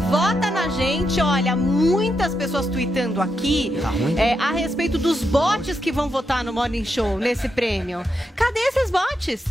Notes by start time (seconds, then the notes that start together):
Already playing: F#3 C#4 E4 B4 E5 F#5 A5
0.02 C#5 F#5
0.16 E5 A5
0.42 F#5 B5
0.54 F#5 C#6
0.68 B5 E6
2.89 A3 C#4 D4 B4